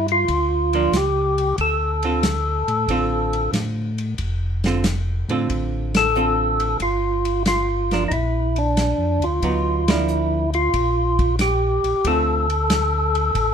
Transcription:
Already playing: tonewheel organ G2
0.08 tonewheel organ F4, ride
0.28 tonewheel organ D2, kick, ride
0.73 hollow-body jazz guitar F3 A#3 D4, ride
0.92 tonewheel organ C#2, snare, hi-hat pedal, ride
0.97 tonewheel organ G4
1.38 ride
1.58 tonewheel organ D2 A4, kick, ride
2.03 hollow-body jazz guitar D3 C4 F4 A4, ride
2.23 snare, hi-hat pedal, ride
2.68 tonewheel organ A2, ride
2.88 tonewheel organ A1, hollow-body jazz guitar D3 C4 F4 A4, kick, ride
3.33 ride
3.53 tonewheel organ A2, snare, hi-hat pedal, ride
3.98 ride
4.18 tonewheel organ F1, kick, ride
4.64 hollow-body jazz guitar D3 C4 F4 A4, snare, ride
4.84 snare, hi-hat pedal, ride
5.29 tonewheel organ A2, hollow-body jazz guitar D3 C4 F4 A4, ride
5.50 tonewheel organ A1, kick, ride
5.95 tonewheel organ A4, snare, ride
6.15 hollow-body jazz guitar D3 C4 F4 A4, hi-hat pedal
6.60 ride
6.80 tonewheel organ G1 F4, kick, ride
7.25 ride
7.46 tonewheel organ F4, snare, hi-hat pedal, ride
7.91 hollow-body jazz guitar F3 A#3 D4, snare, ride
8.08 tonewheel organ A#1 D#4, kick, ride
8.13 tonewheel organ E4
8.56 tonewheel organ D4, ride
8.77 snare, hi-hat pedal, ride
8.98 tonewheel organ F2
9.20 tonewheel organ D2 F4, ride
9.42 tonewheel organ D2, hollow-body jazz guitar F#3 B3 D#4, kick, ride
9.88 hollow-body jazz guitar F3 A#3 D4, tonewheel organ E4, snare, ride
10.08 hi-hat pedal
10.54 tonewheel organ F4, ride
10.73 tonewheel organ A#1, kick, ride
11.19 kick, ride
11.39 tonewheel organ G4, snare, hi-hat pedal, ride
11.84 tonewheel organ A#1, ride
12.04 tonewheel organ D2 A4, hollow-body jazz guitar D3 A3 C4 F4, kick, ride
12.50 ride
12.70 snare, hi-hat pedal, ride
13.15 ride
13.35 tonewheel organ A1, kick, ride

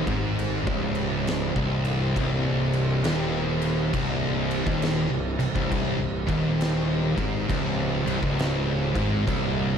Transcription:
Already playing: glass harmonica C4 G4 C5
0.07 fingered electric bass G#1, distorted electric guitar G#2, kick, crash
0.39 crash
0.67 fingered electric bass C#1, distorted electric guitar C#2, kick
0.95 crash
1.27 snare, crash
1.56 fingered electric bass C1, distorted electric guitar C2, kick
1.85 crash
2.16 fingered electric bass C1, distorted electric guitar C2, kick, crash
2.73 crash
3.04 fingered electric bass D#1, distorted electric guitar D#2, snare, crash
3.62 crash
3.93 fingered electric bass C1, distorted electric guitar C2, kick, crash
4.51 crash
4.66 fingered electric bass D#1, distorted electric guitar D#2, kick
4.82 snare, crash
5.11 fingered electric bass C1, distorted electric guitar C2
5.39 fingered electric bass C1, distorted electric guitar C2, crash
5.55 fingered electric bass C1, distorted electric guitar C2, kick
5.72 kick, crash
6.00 fingered electric bass C1, distorted electric guitar C2
6.28 fingered electric bass D#1, distorted electric guitar D#2, kick, crash
6.61 snare, crash
7.17 fingered electric bass G#1, distorted electric guitar G#2, kick, crash
7.50 fingered electric bass C#1, distorted electric guitar C#2, kick, crash
8.05 fingered electric bass C1, distorted electric guitar C2, crash
8.22 fingered electric bass C#1, distorted electric guitar C#2, kick
8.39 snare, crash
8.95 fingered electric bass G#1, distorted electric guitar G#2, kick, crash
9.27 fingered electric bass C1, distorted electric guitar C2, kick, crash

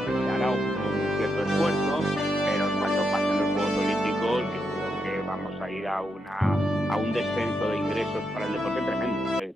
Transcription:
0.06 tuba C2, trombone section C3, french horn section C4, trumpet section C5
0.75 tuba G1, trombone section G2, french horn section G3, trumpet section G4
1.45 tuba G1, trombone section G2, french horn section G3, trumpet section G4
1.98 tuba G1, trombone section G2, french horn section G3, trumpet section G4
2.16 tuba G1, trombone section D3 A3, french horn section D4, trumpet section D5
2.85 french horn section D4, trumpet section D5
3.55 french horn section A3, trumpet section A4
4.26 tuba F#1, french horn section F#3, trumpet section F#4
6.41 tuba G1, timpani G2, trombone section D3 A3, french horn section D4, trumpet section D5
7.12 french horn section D4, trumpet section D5
7.82 french horn section A3, trumpet section A4
8.36 french horn section B3, trumpet section B4
8.54 tuba C2, trombone section C3 E4, french horn section E4, trumpet section E5
9.25 french horn section E4, trumpet section E5

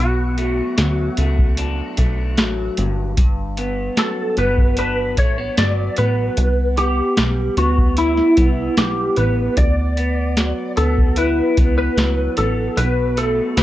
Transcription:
Already playing: clean electric guitar B2 F#3 B3, electric slide guitar F#4
0.00 analog synth bass B1
0.38 clean electric guitar A3, closed hi-hat
0.77 analog synth bass D2, clean electric guitar F#3, snare, closed hi-hat
1.17 analog synth bass C#2, clean electric guitar A3, closed hi-hat
1.39 kick
1.57 clean electric guitar D4, closed hi-hat
1.97 analog synth bass B1, clean electric guitar A3, kick, closed hi-hat
2.37 analog synth bass A1, clean electric guitar F#3, snare, closed hi-hat
2.77 analog synth bass G1, clean electric guitar G2, closed hi-hat
3.17 clean electric guitar G2, kick, closed hi-hat
3.57 clean electric guitar B3, closed hi-hat
3.97 clean electric guitar F#3, electric slide guitar A4, snare, closed hi-hat
4.37 analog synth bass G1, clean electric guitar B3, electric slide guitar B4, closed hi-hat
4.58 kick
4.77 clean electric guitar D4, electric slide guitar B4, closed hi-hat
5.17 analog synth bass A1, clean electric guitar A3, electric slide guitar C#5, kick, closed hi-hat
5.38 clean electric guitar B3
5.57 analog synth bass G1, clean electric guitar F#3, electric slide guitar D5, snare, closed hi-hat
5.96 analog synth bass A1, clean electric guitar B3, electric slide guitar B4, closed hi-hat
6.37 analog synth bass C2, closed hi-hat
6.77 clean electric guitar B3, electric slide guitar G4, closed hi-hat
7.17 analog synth bass B1, clean electric guitar G3, snare, closed hi-hat
7.57 analog synth bass D2, clean electric guitar B3, electric slide guitar F#4, closed hi-hat
7.78 kick
7.97 electric slide guitar E4, clean electric guitar E4, closed hi-hat
8.17 snare
8.37 analog synth bass C2, clean electric guitar B3, kick, closed hi-hat
8.77 analog synth bass B1, clean electric guitar G3, electric slide guitar G4, snare, closed hi-hat
9.16 analog synth bass A1, clean electric guitar B3, electric slide guitar B4, closed hi-hat
9.57 analog synth bass D2, electric slide guitar D5, kick, closed hi-hat
9.97 clean electric guitar B3, closed hi-hat
10.37 clean electric guitar F#3, snare, closed hi-hat
10.77 analog synth bass D2, clean electric guitar B3, electric slide guitar A4, closed hi-hat
10.98 kick
11.16 clean electric guitar E4, electric slide guitar B4, closed hi-hat
11.57 analog synth bass C#2, clean electric guitar B3, kick, closed hi-hat
11.78 electric slide guitar B4
11.97 analog synth bass C#2, clean electric guitar F#3, snare, closed hi-hat
12.37 analog synth bass A1, clean electric guitar B3, electric slide guitar A4, closed hi-hat
12.77 analog synth bass B1, clean electric guitar B2, electric slide guitar B4, closed hi-hat
13.17 clean electric guitar A3, electric slide guitar A4, closed hi-hat
13.57 analog synth bass D2, clean electric guitar F#3, electric slide guitar B4, snare, closed hi-hat

